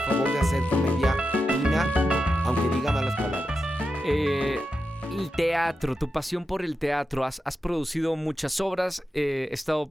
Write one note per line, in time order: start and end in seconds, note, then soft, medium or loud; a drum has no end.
0.00 0.24 E5 medium
0.10 0.32 C#4 medium
0.10 0.32 E4 medium
0.10 0.32 A4 medium
0.10 bombo rim medium
0.10 high conga medium
0.10 short guiro medium
0.25 1.03 B4 medium
0.25 bombo rim medium
0.25 high conga medium
0.25 short guiro medium
0.41 0.66 E2 medium
0.41 bombo low medium
0.41 bombo rim medium
0.41 cowbell medium
0.41 low conga medium
0.41 long guiro medium
0.71 0.97 E2 medium
0.71 0.93 C#4 medium
0.71 0.94 E4 medium
0.71 0.94 A4 medium
0.71 bombo rim medium
0.71 high conga medium
0.71 low conga medium
0.71 low timbale medium
0.71 short guiro medium
0.87 bombo rim medium
0.87 short guiro medium
1.02 1.15 F#1 medium
1.02 1.19 C#5 medium
1.02 bombo low medium
1.02 bombo rim medium
1.02 cowbell loud
1.02 low conga medium
1.02 long guiro medium
1.19 1.34 E5 medium
1.33 1.55 C#4 medium
1.33 1.55 F#4 medium
1.33 1.56 A4 medium
1.33 1.39 C#5 medium
1.33 bombo rim medium
1.33 high conga medium
1.33 short guiro medium
1.49 1.54 E5 medium
1.49 bombo rim medium
1.49 high conga medium
1.49 high timbale loud
1.49 short guiro medium
1.64 1.89 C#2 medium
1.64 1.79 C#5 medium
1.64 bombo low medium
1.64 bombo rim medium
1.64 cowbell medium
1.64 high conga medium
1.64 long guiro medium
1.75 high conga medium
1.80 2.09 C#5 medium
1.85 low conga medium
1.95 2.20 C#2 medium
1.95 2.17 C#4 medium
1.95 2.17 F#4 medium
1.95 2.17 A4 medium
1.95 2.01 F#5 medium
1.95 bombo low medium
1.95 bombo rim medium
1.95 low conga medium
1.95 short guiro medium
2.05 low conga medium
2.10 2.83 C#5 medium
2.10 2.39 E5 medium
2.10 bombo rim medium
2.10 low timbale medium
2.10 short guiro medium
2.15 low conga medium
2.25 2.75 E2 loud
2.25 bombo low medium
2.25 bombo rim medium
2.25 high timbale medium
2.25 long guiro medium
2.56 2.78 B3 medium
2.56 2.78 E4 medium
2.56 2.78 G#4 loud
2.56 bombo rim medium
2.56 high conga medium
2.56 high timbale medium
2.56 short guiro medium
2.72 bombo rim medium
2.72 high conga medium
2.72 high timbale medium
2.72 short guiro medium
2.87 3.12 G#2 medium
2.87 3.01 E5 medium
2.87 bombo low medium
2.87 bombo rim medium
2.87 high timbale medium
2.87 long guiro medium
3.02 3.17 E5 medium
3.17 3.31 B1 medium
3.17 3.40 B3 medium
3.17 3.40 E4 medium
3.17 3.40 G#4 medium
3.17 3.33 F#5 medium
3.17 bombo rim medium
3.17 high conga medium
3.17 high timbale medium
3.17 short guiro medium
3.33 3.48 E5 medium
3.33 bombo rim medium
3.33 high timbale medium
3.33 short guiro medium
3.48 3.98 D2 medium
3.48 3.56 D5 medium
3.48 bombo low medium
3.48 bombo rim medium
3.48 high timbale medium
3.48 long guiro medium
3.56 3.63 E5 medium
3.63 3.79 D5 medium
3.79 4.01 D4 medium
3.79 4.01 F#4 medium
3.79 4.02 A4 medium
3.79 4.23 B4 medium
3.79 bombo rim medium
3.79 high conga medium
3.79 high timbale medium
3.79 short guiro medium
3.94 bombo rim medium
3.94 high timbale medium
3.94 short guiro medium
4.10 4.35 F#2 medium
4.10 bombo low medium
4.10 bombo rim medium
4.10 high timbale medium
4.10 long guiro medium
4.26 4.55 C#5 medium
4.40 4.54 B1 medium
4.40 4.62 D4 medium
4.40 4.63 F#4 medium
4.40 4.63 A4 medium
4.40 bombo rim medium
4.40 high conga medium
4.40 high timbale medium
4.40 low timbale medium
4.40 short guiro medium
4.56 5.36 C#5 medium
4.56 bombo rim medium
4.56 high timbale medium
4.56 short guiro medium
4.71 5.21 A1 loud
4.71 bombo low medium
4.71 bombo rim medium
4.71 high timbale medium
4.71 long guiro medium
5.02 5.24 C#4 medium
5.02 5.25 E4 medium
5.02 5.25 A4 medium
5.02 bombo rim medium
5.02 high conga medium
5.02 high timbale medium
5.02 short guiro medium
5.18 bombo rim medium
5.18 high timbale medium
5.18 short guiro medium
5.33 5.58 C#2 medium
5.33 5.48 E5 medium
5.33 bombo low medium
5.33 bombo rim medium
5.33 high timbale medium
5.33 long guiro medium
5.49 5.54 E5 medium
5.64 5.77 E2 medium
5.64 5.86 C#4 medium
5.64 5.86 E4 medium
5.64 5.86 G#4 medium
5.64 5.79 F#5 medium
5.64 bombo rim medium
5.64 high conga medium
5.64 high timbale medium
5.64 low timbale medium
5.64 short guiro medium
5.80 5.96 E5 medium
5.80 bombo rim medium
5.80 high timbale medium
5.80 short guiro medium
5.95 6.45 F#1 loud
5.95 6.84 A5 medium
5.95 bombo low medium
5.95 bombo rim medium
5.95 high timbale medium
5.95 long guiro medium
6.25 6.47 C#4 medium
6.25 6.48 F#4 medium
6.25 6.48 A4 medium
6.25 bombo rim medium
6.25 high conga medium
6.25 high timbale medium
6.25 short guiro medium
6.41 bombo rim medium
6.41 high conga medium
6.41 high timbale medium
6.41 short guiro medium
6.56 6.82 A1 medium
6.56 bombo low medium
6.56 bombo rim medium
6.56 high timbale medium
6.56 long guiro medium
6.73 low conga medium
6.73 high timbale medium
6.87 7.00 C#2 medium
6.87 7.09 C#4 medium
6.87 7.09 F#4 medium
6.87 7.09 A4 medium
6.87 bombo low medium
6.87 bombo rim medium
6.87 low conga medium
6.87 high timbale medium
6.87 short guiro medium
7.03 bombo rim medium
7.03 low conga medium
7.03 low timbale medium
7.03 short guiro medium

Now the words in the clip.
favor de hacer comedia fina, aunque diga malas palabras. Eh, el teatro, tu pasión por el teatro. Has, has producido muchas obras, eh, he estado